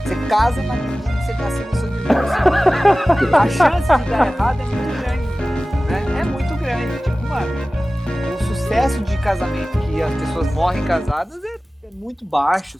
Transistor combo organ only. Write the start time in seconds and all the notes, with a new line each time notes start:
0.05 C4 D#4 G#4
0.72 C4 D#4 G#4
1.38 C#4 F4 A#4
2.05 C#4 F4 G#4
2.72 C#4 F4 C5
3.39 C#4 F4 A#4
4.07 C4 D#4 G#4
4.73 C4 D#4 G#4
5.39 C4 F4 G#4
5.91 G#5
6.06 C4 F4 G#4 F5
6.23 D#5
6.74 C#4 F4 A#4
7.39 C#4 F4 A#4
8.07 C#4 F4 A#4
8.74 C#4 F4 A#4
9.40 C4 D#4 G#4
10.07 C4 D#4 G#4
10.74 C4 D#4 G#4